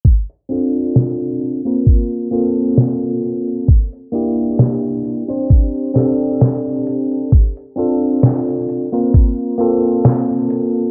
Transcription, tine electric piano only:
X:1
M:4/4
L:1/16
Q:"Swing 16ths" 1/4=66
K:F
V:1 name="Tine electric piano"
z2 [CDFA]4- [CDFA] [B,CFB]3 [B,CFA]6 | z2 [B,DEG]4- [B,DEG] [CDGc]3 [CDGA]6 | z2 [CDFA]4- [CDFA] [B,CFB]3 [B,CFA]6 |]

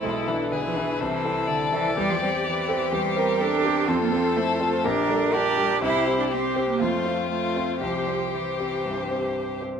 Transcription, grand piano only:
X:1
M:4/4
L:1/8
Q:1/4=124
K:Aphr
V:1 name="Grand piano"
=B,,, [DE=B]2 [DEB] C,, [CEA]2 [CEA] | [K:Cmix] E,, [CGc]2 [CGc] E,, [CGc]2 [CGc] | F,, [CAc]2 [CAc] B,,, [G,Gd]2 [G,Gd] | C,, [CGc]2 [CGc] F,, [CFc]2 [CFc] |
C,, [CGc]2 [CGc] G,, [CGc]2 [CGc] |]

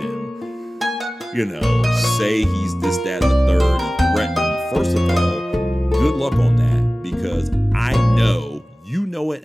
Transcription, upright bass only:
X:1
M:2/4
L:1/16
Q:1/4=77
K:Bbm
V:1 name="Upright bass" clef=bass
z8 | B,,,4 F,,4 | C,,4 =E,,4 | F,,4 C,,4 |
B,,,4 F,, F,,, A,,, B,,, | B,,,2 z6 |]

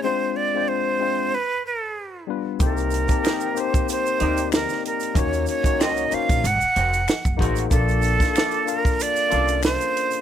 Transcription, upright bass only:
X:1
M:4/4
L:1/16
Q:"Swing 16ths" 1/4=94
K:Cdor
V:1 name="Upright bass" clef=bass
z16 | C,,3 z6 z D,,3 z3 | E,,2 z _D,,3 z B,,, _A,,, z F,,,2 z _G,,, =A,,,2 | B,,,3 z6 z C,,3 z3 |]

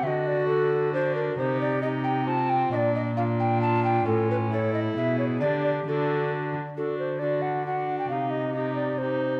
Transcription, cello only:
X:1
M:3/4
L:1/8
Q:1/4=134
K:Dphr
V:1 name="Cello" clef=bass
D,6 | C,6 | B,,6 | A,,4 =B,,2 |
D,2 D,3 z | D,6 | C,6 |]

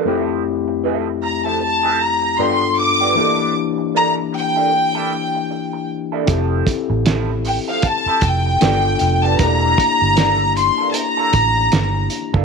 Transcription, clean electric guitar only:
X:1
M:4/4
L:1/16
Q:"Swing 16ths" 1/4=77
K:F
V:1 name="Clean electric guitar"
[F,CEA]2 z2 [F,CEA] z2 [F,CEA] z [F,CEA] z2 [F,=B,DG] z2 [F,B,DG] | [B,DEA]2 z2 [B,DEA] z2 [B,DEA] z [B,DEA] z4 z [B,DEA] | [F,CEA]2 z2 [F,CEA] z2 [F,CEA] z [F,CEA] z2 [F,=B,DG] z2 [F,B,DG] | [E,B,DA]2 z2 [E,B,DA] z2 [E,B,DA] z [E,B,DA] z4 z [E,B,DA] |]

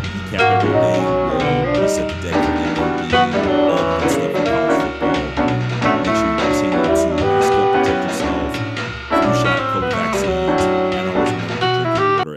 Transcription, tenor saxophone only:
X:1
M:4/4
L:1/8
Q:"Swing" 1/4=176
K:D
V:1 name="Tenor saxophone" clef=bass
z2 ^A, ^G, F, F,2 ^D, | D, =F, G,2 z4 | z2 B, G, F, E,2 D, | C, F, ^A,2 z4 |
z2 A, A,2 F,2 E, | G, F, B,4- B, z | z4 z E D C | =C B, A, G, F,4- |
F,2 z2 F E G F |]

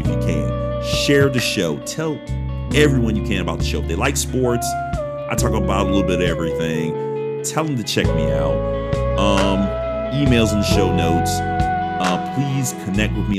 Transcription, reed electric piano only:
X:1
M:6/8
L:1/8
Q:3/8=45
K:A
V:1 name="Reed electric piano"
[B,,A,DB]6 | [B,,B,D^Ed]6 | [A,EF]6 | [A,GBc]6 |
[F,EGB]6 |]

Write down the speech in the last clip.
if you can, share the show, tell everyone you can about the show. If they like sports, I talk about a little bit of everything. Tell them to check me out. Um, emails in the show notes. Uh, please connect with me